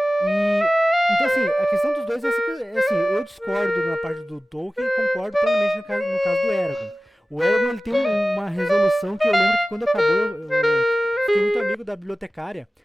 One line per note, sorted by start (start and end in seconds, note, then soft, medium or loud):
0.00 0.29 D5 medium
0.27 0.63 D#5 loud
0.61 0.94 E5 loud
0.93 1.27 F5 loud
1.25 1.49 C5 medium
1.47 2.10 D5 medium
2.23 2.52 A#4 medium
2.77 2.89 C5 medium
2.87 3.18 D5 medium
3.40 4.32 A#4 medium
4.77 4.84 B4 medium
4.82 5.13 C5 loud
5.34 5.45 D5 loud
5.46 5.76 D#5 loud
5.91 6.02 C5 medium
6.00 6.96 C#5 medium
7.41 7.71 B4 medium
7.93 8.06 C#5 medium
8.05 8.37 D#5 medium
8.58 8.68 B4 medium
8.69 8.99 D5 loud
9.21 9.32 D#5 loud
9.33 9.63 F5 loud
9.86 9.92 D5 medium
9.98 10.28 A#4 loud
10.51 10.62 C5 medium
10.63 11.19 A#4 medium
11.17 11.27 C5 medium
11.28 11.62 G#4 medium
11.60 11.75 C5 medium